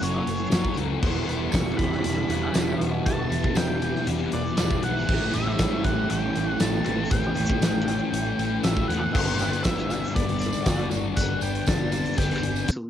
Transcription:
Already playing: F#2 C#3 E3 F#3 A3 C#4 E4 F#4 A4 F#5
0.01 F#1 F#2 C#3 F#3 C#4 C#5, closed hi-hat
0.27 F#1 C#3 E3 F#3, closed hi-hat
0.51 F#1 F#2 C#3 F#3 A3, snare, closed hi-hat, tambourine
0.65 kick
0.76 C#2 C#3 E3 F#3, closed hi-hat
1.01 E1 E2 B2 E3 G3 B3 D4 E4 G4 E5, kick, crash
1.27 E1 B2 E3 B3, closed hi-hat
1.52 E1 E2 B2 E3 D4 C#6, kick, snare, closed hi-hat, tambourine
1.77 E1 B2 E3 G4 B5, kick, closed hi-hat
1.92 snare
2.02 E1 E2 B2 E3 D4, closed hi-hat
2.28 E1 B2 E3, closed hi-hat
2.53 E1 E2 B2 E3 B3, snare, closed hi-hat, tambourine
2.79 E1 B2 E3, closed hi-hat
3.04 E1 E2 B2 E3 A5, kick, closed hi-hat
3.30 E1 B2 E3 B3, closed hi-hat
3.44 kick
3.55 E1 E2 B2 E3 D4 G5, snare, closed hi-hat, tambourine
3.81 B2 E3 G4, closed hi-hat
3.96 snare
4.06 E1 E2 B2 E3 D4, closed hi-hat
4.31 E1 B2 E3 D5, closed hi-hat
4.57 E1 E2 B2 E3 B3, snare, closed hi-hat, tambourine
4.71 kick
4.83 B1 B2 E3 F#5, closed hi-hat
5.07 A1 A2 E3 G3 A3 C#4 E4 A4 G5, kick, crash
5.32 A1 E3 A3 E5, closed hi-hat
5.58 A1 A2 E3 A3 C#4, kick, snare, closed hi-hat, tambourine
5.83 A1 E3 A3 G4 F#5, kick, closed hi-hat
6.08 A1 A2 E3 A3 C#4 G5, closed hi-hat
6.33 A1 E3 A3, closed hi-hat
6.49 F#5
6.59 A1 A2 E3 A3 A5, snare, closed hi-hat, tambourine
6.85 A1 E3 A3, closed hi-hat
7.10 A1 A2 E3 A3 G5, kick, closed hi-hat
7.35 A1 E3 A3, closed hi-hat
7.50 kick
7.60 A1 A2 E3 A3 C#4, snare, closed hi-hat, tambourine
7.86 E3 A3 G4, closed hi-hat
8.12 A1 A2 E3 A3 C#4, closed hi-hat
8.37 A1 E3 A3, closed hi-hat
8.63 A1 A2 E3 A3 E5, snare, closed hi-hat, tambourine
8.77 kick
8.88 E2 E3 A3 F#5, closed hi-hat
9.13 G1 G2 D3 G3 B3 D5, kick, crash
9.28 closed hi-hat
9.39 B3, closed hi-hat, tambourine
9.53 closed hi-hat
9.63 G1 B3 E5, kick, snare, closed hi-hat, tambourine
9.78 tambourine
9.89 D4, closed hi-hat, tambourine
10.15 G1 G2 D3 G3 B3 D5, kick, closed hi-hat, tambourine
10.29 closed hi-hat
10.40 D4, closed hi-hat, tambourine
10.53 closed hi-hat, tambourine
10.66 G1 G2 D3 G3 F#4, kick, snare, closed hi-hat, tambourine
10.79 closed hi-hat
10.91 G1 D3 G3 D4, closed hi-hat, tambourine
11.05 tambourine
11.16 G1 G2 D3 G3 B3 F#5, kick, closed hi-hat
11.41 G1 B3 G5, closed hi-hat, tambourine
11.55 closed hi-hat
11.66 G1 B3 A5, kick, snare, closed hi-hat, tambourine
11.79 tambourine
11.91 D4, closed hi-hat, tambourine
12.06 closed hi-hat
12.17 G1 G2 D3 G3 B3 G5, kick, closed hi-hat, tambourine
12.31 closed hi-hat
12.42 G1 D4, closed hi-hat, tambourine
12.56 closed hi-hat, tambourine
12.67 G2 D3 F#4, kick, snare, closed hi-hat

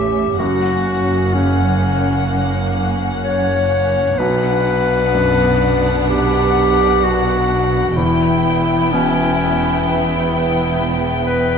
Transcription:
Already playing: A1 E2 A2 A3 C#4 G4 E5
0.39 F#1 F#2 A#3 C#4 F#4 F#5
1.34 C#3 C#4
3.24 C#5
4.18 B1 B2 B3 D4 B4 F#5
5.14 F#2
6.10 G4
7.04 F#4
7.97 E1 E2 B3 E4 G5
8.92 B2 C#4
11.26 B4

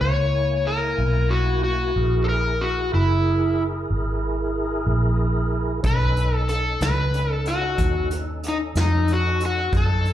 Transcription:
Already playing: A#3 E4 G#5
0.01 C#2 C#5
0.67 A#4
0.98 B1
1.31 F#4
1.64 F#4
1.96 A#1 E4 G#4 A#4
2.24 A4
2.29 A#4
2.61 F#4
2.94 F#1 E4
3.90 G#1
4.87 A#1
5.83 B1 C#4 D#4 A4 B4, kick, closed hi-hat
6.17 closed hi-hat
6.36 A4
6.49 A4, closed hi-hat
6.81 C#2 B4, snare, closed hi-hat
7.14 closed hi-hat
7.32 A4
7.46 F#4, closed hi-hat
7.78 D#2, kick, closed hi-hat
8.11 closed hi-hat
8.43 closed hi-hat
8.48 D#4
8.75 F2, snare, closed hi-hat
8.81 D#4
9.08 closed hi-hat
9.13 F#4
9.40 closed hi-hat
9.46 F#4
9.73 F#2 D#4 A4 C#5, kick, closed hi-hat
10.05 closed hi-hat

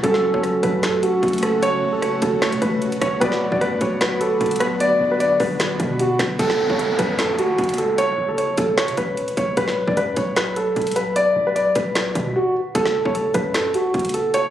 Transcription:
0.02 F#1 C#3 F#3 A3 C#4 F#4 A4, kick, closed hi-hat
0.14 snare
0.34 F#1 C#5, kick
0.43 A4, cross-stick, closed hi-hat
0.63 F#2 B4, kick, closed hi-hat
0.83 A4, finger snap, snare, closed hi-hat
1.03 F#4, closed hi-hat
1.23 F#1, kick, closed hi-hat
1.28 closed hi-hat
1.33 closed hi-hat
1.38 closed hi-hat
1.42 A4, cross-stick, closed hi-hat
1.63 C#5, closed hi-hat
1.82 F#1
1.93 A4
2.02 C#5, cross-stick, closed hi-hat
2.22 F#1 A4, kick, closed hi-hat
2.42 C#5, finger snap, snare, closed hi-hat
2.52 C#3, closed hi-hat
2.62 A1 B4, kick, closed hi-hat
2.82 closed hi-hat
2.92 E1, closed hi-hat
3.02 F#1 C#5, kick, cross-stick, closed hi-hat
3.20 B1 D3 B3 F#4 B4 D5, kick, closed hi-hat
3.32 snare
3.52 F#2 D5, kick
3.61 B4, cross-stick, closed hi-hat
3.81 B1 C#5, kick, closed hi-hat
4.01 B4, finger snap, snare, closed hi-hat
4.21 A4, closed hi-hat
4.41 B1, kick, closed hi-hat
4.46 closed hi-hat
4.51 closed hi-hat
4.56 closed hi-hat
4.60 B4, cross-stick, closed hi-hat
4.80 D5, closed hi-hat
5.00 B1
5.11 B4
5.20 D5, closed hi-hat
5.40 B1 B4, kick, open hi-hat
5.60 finger snap, snare, closed hi-hat
5.80 B2, kick, closed hi-hat
5.99 F#4, closed hi-hat
6.19 B1, finger snap, kick, cross-stick, snare, closed hi-hat
6.39 F#1 A4, kick, closed hi-hat, downlifter
6.50 snare
6.70 F#1 C#5, kick
6.79 A4, closed hi-hat
6.99 F#2 B4, kick, closed hi-hat
7.19 A4, finger snap, snare, closed hi-hat
7.39 F#4, closed hi-hat
7.58 F#1, kick, closed hi-hat
7.64 closed hi-hat
7.69 closed hi-hat
7.74 closed hi-hat
7.78 A4, closed hi-hat
7.98 C#5, closed hi-hat
8.18 F#1
8.28 A4
8.38 C#5, closed hi-hat
8.57 F#1 A4, kick, closed hi-hat
8.78 C#5, finger snap, snare, closed hi-hat
8.88 C#3, closed hi-hat
8.97 A1 B4, kick, closed hi-hat
9.17 closed hi-hat
9.28 E1, closed hi-hat
9.37 F#1 C#5, kick, closed hi-hat
9.57 B1 B4, kick, closed hi-hat
9.68 snare
9.87 F#2 D5, kick
9.97 B4, closed hi-hat
10.16 B1 C#5, kick, closed hi-hat
10.36 B4, finger snap, snare, closed hi-hat
10.56 A4, closed hi-hat
10.76 B1, kick, closed hi-hat
10.82 closed hi-hat
10.87 closed hi-hat
10.91 closed hi-hat
10.96 B4, closed hi-hat
11.16 D5, closed hi-hat
11.36 B1
11.47 B4
11.56 D5, closed hi-hat
11.75 B1 B4, kick, closed hi-hat
11.95 finger snap, snare, closed hi-hat
12.15 B2, kick, closed hi-hat
12.36 F#4
12.75 F#1 A4, kick, closed hi-hat
12.86 snare
13.05 F#1 C#5, kick
13.15 A4, closed hi-hat
13.34 F#2 B4, kick, closed hi-hat
13.54 A4, finger snap, snare, closed hi-hat
13.74 F#4, closed hi-hat
13.94 F#1, kick, closed hi-hat
13.99 closed hi-hat
14.05 closed hi-hat
14.09 closed hi-hat
14.14 A4, closed hi-hat
14.34 C#5, closed hi-hat

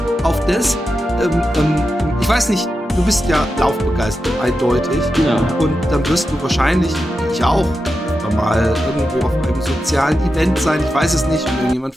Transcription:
Already playing: G3 A#3 D4 A#4
0.08 closed hi-hat
0.19 G1 D5, kick, closed hi-hat
0.30 G2 A#3 D4 G4
0.41 G1, closed hi-hat
0.53 closed hi-hat
0.64 G1, snare, closed hi-hat
0.76 A#3 D4 G4
0.86 G1 F5, closed hi-hat
0.98 closed hi-hat
1.09 A#1 G3 A#3 D4 F4, closed hi-hat
1.32 A#1, closed hi-hat
1.43 A#1 A#3 D4 F4, closed hi-hat
1.54 A#1, snare, closed hi-hat
1.77 A#1 A#3 D4 F4, closed hi-hat
1.88 closed hi-hat
2.00 A#1, kick, closed hi-hat
2.11 A#2 A#3 D4 F4
2.22 A#1, kick, closed hi-hat
2.33 closed hi-hat
2.56 A#3 D4 F4
2.90 F1 F3 A3 C4 F4, kick, closed hi-hat, crash
3.12 F1, closed hi-hat
3.24 F1 A3 C4 F4, closed hi-hat
3.35 F1, snare, clap, closed hi-hat
3.46 A3 C4 F4
3.57 F1 A4, closed hi-hat
3.69 closed hi-hat
3.80 F1, kick, closed hi-hat
3.91 F2
4.02 F1, closed hi-hat
4.14 closed hi-hat
4.25 F1 C5, snare, clap, closed hi-hat
4.47 F1, closed hi-hat
4.59 closed hi-hat
4.70 F1 A3 C4 F4 D5, closed hi-hat
4.82 A3 C4 F4
4.93 F1, closed hi-hat
5.04 F1, closed hi-hat
5.15 F1, snare, clap, closed hi-hat
5.38 F1 A3 C4 F4 C5, closed hi-hat
5.49 closed hi-hat
5.60 F1, closed hi-hat
5.71 F2
5.83 F1, kick, closed hi-hat
5.94 closed hi-hat
6.06 F1, snare, clap, closed hi-hat
6.28 F1, closed hi-hat
6.40 closed hi-hat
6.51 D#2 A#3 D#4 F4, kick, closed hi-hat
6.73 D#2, closed hi-hat
6.84 D#2 A#3 D#4 F4, closed hi-hat
6.96 D#2, snare, clap, closed hi-hat
7.07 A#3 D#4 F4
7.18 D#2 A#4, closed hi-hat
7.30 closed hi-hat
7.41 D#2, kick, closed hi-hat
7.52 D#3
7.63 D#2, closed hi-hat
7.75 closed hi-hat
7.86 D#2 D5, snare, clap, closed hi-hat
8.08 D#2, closed hi-hat
8.20 closed hi-hat
8.31 D#2 A#3 D#4 F4 D#5, closed hi-hat
8.43 A#3 D#4 F4
8.54 D#2, closed hi-hat
8.65 D#2, closed hi-hat
8.76 D#2, snare, clap, closed hi-hat
8.99 D#2 A#3 D#4 F4 C5, closed hi-hat
9.10 closed hi-hat
9.21 D#2, kick, closed hi-hat
9.33 D#3
9.44 D#2, kick, closed hi-hat
9.55 closed hi-hat
9.66 D#2, snare, clap, closed hi-hat
9.89 D#2, open hi-hat
10.01 closed hi-hat
10.12 C2 G3 C4 D#4 G4, kick, closed hi-hat
10.34 C2, closed hi-hat
10.45 C2 C4 D#4 A4, closed hi-hat
10.57 C2, snare, clap, closed hi-hat
10.68 C4 D#4 G4
10.79 C2 D#5, closed hi-hat
10.91 closed hi-hat
11.02 C2 D#5, kick, closed hi-hat
11.13 C3
11.24 C2, closed hi-hat
11.36 closed hi-hat
11.47 C2 G5, snare, clap, closed hi-hat
11.69 C2, closed hi-hat

